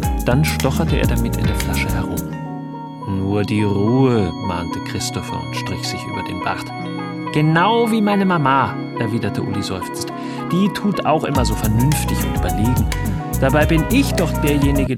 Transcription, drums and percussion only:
0.03 kick loud
0.03 shaker medium
0.18 high conga medium
0.18 shaker soft
0.31 muted conga medium
0.47 high conga medium
0.47 shaker medium
0.60 finger snap medium
0.60 shaker medium
0.75 mid tom medium
0.75 high conga medium
0.75 shaker soft
0.88 kick medium
1.04 kick loud
1.04 mid tom medium
1.04 shaker medium
1.16 muted conga medium
1.16 shaker medium
1.33 shaker soft
1.44 kick loud
1.44 low conga medium
1.60 finger snap medium
1.60 shaker medium
1.73 high conga medium
1.73 shaker medium
1.89 muted conga medium
1.89 shaker soft
2.17 low conga medium
2.17 shaker medium
11.35 kick loud
11.35 mid tom medium
11.35 shaker soft
11.52 shaker soft
11.64 shaker medium
11.80 shaker soft
11.92 finger snap medium
11.92 shaker soft
12.08 shaker soft
12.20 mid tom medium
12.20 shaker medium
12.36 kick medium
12.36 shaker soft
12.49 shaker soft
12.65 shaker soft
12.76 kick loud
12.76 shaker medium
12.92 finger snap medium
12.92 shaker soft
13.05 mid tom medium
13.05 shaker soft
13.34 shaker medium
13.49 shaker soft
13.61 kick loud
13.61 shaker soft
13.78 shaker soft
13.90 mid tom medium
13.90 shaker medium
14.07 shaker soft
14.18 finger snap medium
14.18 shaker soft
14.35 shaker soft
14.47 shaker medium
14.62 kick loud
14.62 shaker soft
14.75 mid tom medium
14.75 shaker soft

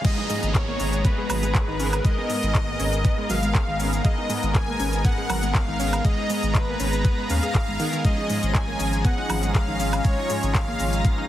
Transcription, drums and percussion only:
0.05 kick loud
0.05 closed hi-hat medium
0.05 crash loud
0.05 shaker soft
0.30 open hi-hat loud
0.30 shaker medium
0.43 closed hi-hat medium
0.43 shaker soft
0.55 kick loud
0.55 clap loud
0.55 closed hi-hat medium
0.55 shaker soft
0.80 open hi-hat loud
0.80 shaker medium
0.93 closed hi-hat medium
0.93 shaker soft
1.05 kick loud
1.05 closed hi-hat medium
1.05 shaker soft
1.30 open hi-hat loud
1.30 high woodblock medium
1.30 shaker medium
1.43 closed hi-hat medium
1.43 shaker soft
1.55 kick loud
1.55 clap loud
1.55 closed hi-hat medium
1.55 shaker soft
1.80 open hi-hat loud
1.80 shaker medium
1.93 closed hi-hat medium
1.93 high woodblock medium
1.93 shaker soft
2.05 kick loud
2.05 closed hi-hat medium
2.05 shaker soft
2.30 open hi-hat loud
2.30 shaker medium
2.43 closed hi-hat medium
2.43 shaker soft
2.55 kick loud
2.55 clap loud
2.55 closed hi-hat medium
2.55 shaker soft
2.80 open hi-hat loud
2.80 shaker medium
2.93 closed hi-hat medium
2.93 shaker soft
3.05 kick loud
3.05 closed hi-hat medium
3.05 shaker soft
3.30 open hi-hat loud
3.30 shaker medium
3.43 closed hi-hat medium
3.43 shaker soft
3.55 kick loud
3.55 clap loud
3.55 closed hi-hat medium
3.55 shaker soft
3.80 open hi-hat loud
3.80 shaker medium
3.93 closed hi-hat medium
3.93 shaker soft
4.05 kick loud
4.05 closed hi-hat medium
4.05 shaker soft
4.30 open hi-hat loud
4.30 shaker medium
4.43 closed hi-hat medium
4.43 shaker soft
4.55 kick loud
4.55 clap loud
4.55 closed hi-hat medium
4.55 shaker soft
4.80 open hi-hat loud
4.80 shaker medium
4.93 closed hi-hat medium
4.93 shaker soft
5.05 kick loud
5.05 closed hi-hat medium
5.05 shaker soft
5.30 open hi-hat loud
5.30 high woodblock medium
5.30 shaker medium
5.43 closed hi-hat medium
5.43 shaker soft
5.55 kick loud
5.55 clap loud
5.55 closed hi-hat medium
5.55 shaker soft
5.80 open hi-hat loud
5.80 shaker medium
5.93 closed hi-hat medium
5.93 high woodblock medium
5.93 shaker soft
6.05 kick loud
6.05 closed hi-hat medium
6.05 shaker soft
6.30 open hi-hat loud
6.30 shaker medium
6.43 closed hi-hat medium
6.43 shaker soft
6.55 kick loud
6.55 clap loud
6.55 closed hi-hat medium
6.55 shaker soft
6.80 open hi-hat loud
6.80 shaker medium
6.93 closed hi-hat medium
6.93 shaker soft
7.05 kick loud
7.05 closed hi-hat soft
7.05 shaker soft
7.30 open hi-hat loud
7.30 shaker medium
7.43 closed hi-hat medium
7.43 shaker soft
7.55 kick loud
7.55 clap loud
7.55 closed hi-hat medium
7.55 shaker soft
7.80 open hi-hat loud
7.80 shaker medium
7.93 closed hi-hat medium
7.93 shaker soft
8.05 kick loud
8.05 closed hi-hat medium
8.05 shaker soft
8.30 open hi-hat loud
8.30 shaker medium
8.43 closed hi-hat medium
8.43 shaker soft
8.55 kick loud
8.55 clap loud
8.55 closed hi-hat medium
8.55 shaker soft
8.80 open hi-hat loud
8.80 shaker medium
8.93 closed hi-hat medium
8.93 shaker soft
9.05 kick loud
9.05 closed hi-hat soft
9.05 shaker soft
9.30 open hi-hat loud
9.30 high woodblock medium
9.30 shaker medium
9.43 closed hi-hat medium
9.43 shaker soft
9.55 kick loud
9.55 clap loud
9.55 closed hi-hat medium
9.55 shaker soft
9.80 open hi-hat loud
9.80 shaker medium
9.93 closed hi-hat medium
9.93 high woodblock medium
9.93 shaker soft
10.05 kick loud
10.05 closed hi-hat medium
10.05 shaker soft
10.30 open hi-hat loud
10.30 shaker medium
10.43 closed hi-hat medium
10.43 shaker soft
10.55 kick loud
10.55 clap loud
10.55 closed hi-hat medium
10.55 shaker soft
10.80 open hi-hat loud
10.80 shaker medium
10.93 closed hi-hat medium
10.93 shaker soft
11.05 kick loud
11.05 closed hi-hat medium
11.05 shaker soft

